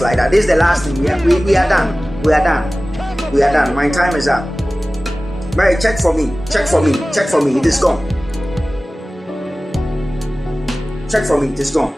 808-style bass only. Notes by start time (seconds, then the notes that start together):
0.14 E1
0.61 G1
1.08 B1
1.54 E1
2.25 F#1
4.59 F#1
5.53 F#1
6.00 F#1
6.70 F#2
7.64 F#1
8.11 F#1
8.57 F#1
9.75 D1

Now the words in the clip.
like that. This is the last thing. We are, we, we are done. We are done. We are done. My time is up. Mary, check for me. Check for me. Check for me. It is gone. Check for me. It is gone.